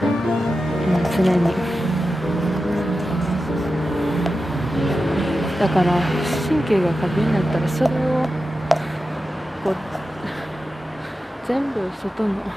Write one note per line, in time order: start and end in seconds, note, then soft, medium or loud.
0.02 0.24 A#2 medium
0.02 0.10 D4 medium
0.02 0.24 D5 medium
0.23 0.44 G#3 soft
0.23 0.45 A#3 soft
0.23 0.31 F4 medium
0.23 0.45 A#4 soft
0.23 0.48 F5 medium
0.46 0.68 D#2 medium
0.46 1.33 D#4 medium
0.46 1.35 D#5 medium
0.68 0.88 F#3 soft
0.68 0.89 A#3 soft
0.68 0.89 A#4 soft
0.91 1.11 F#3 soft
0.91 1.11 A#3 soft
0.91 1.11 A#4 soft
1.13 1.33 F#3 soft
1.13 1.33 A#3 soft
1.13 1.33 A#4 soft
1.35 1.55 F#3 soft
1.35 1.55 A#3 soft
1.35 1.55 A#4 soft
1.57 1.77 F#3 soft
1.57 1.77 A#3 soft
1.57 1.77 A#4 soft
1.78 2.20 D#2 soft
1.78 2.02 F#3 medium
2.01 2.13 F3 medium
2.11 2.23 D#3 medium
2.21 2.45 F3 medium
2.21 2.59 G#3 soft
2.21 2.59 D#4 soft
2.21 2.59 B4 soft
2.43 2.63 F#3 medium
2.64 2.84 G#3 medium
2.64 3.01 G#3 soft
2.64 3.01 D#4 soft
2.64 3.01 B4 soft
2.84 2.92 F#3 medium
3.05 3.45 D#2 soft
3.05 3.25 F3 medium
3.26 3.34 F#3 medium
3.46 3.54 F3 medium
3.46 3.85 G#3 soft
3.46 3.85 D4 soft
3.46 3.85 A#4 soft
3.67 3.90 D#3 medium
3.89 4.11 D3 medium
3.89 4.26 G#3 soft
3.89 4.27 D4 soft
3.89 4.27 A#4 soft
4.09 4.31 F3 medium
4.29 4.72 D#2 medium
4.29 4.50 D#3 medium
4.51 4.61 C#3 medium
4.61 4.66 B2 medium
4.71 4.93 C#3 medium
4.71 5.12 G3 soft
4.71 5.12 C#4 soft
4.71 5.13 A#4 soft
4.94 5.02 D#3 medium
5.15 5.23 G3 medium
5.15 5.57 G3 soft
5.15 5.57 C#4 soft
5.15 5.57 A#4 soft
5.38 5.46 E3 medium
5.60 6.06 D#2 soft
5.60 5.68 D#3 soft
5.83 5.91 F3 medium
6.07 6.15 D#3 medium
6.07 6.53 G#3 soft
6.07 6.53 B3 soft
6.07 6.54 G#4 soft
6.31 6.39 C#3 soft
6.56 6.64 B2 soft
6.56 7.06 G#3 soft
6.56 7.06 B3 soft
6.56 7.06 G#4 soft
6.83 7.08 D#3 soft
7.08 10.85 D#2 soft
7.08 10.84 D#3 soft
7.17 10.92 D#3 soft
7.24 10.99 F#3 soft
7.31 11.06 A#3 soft
7.38 11.13 A#4 soft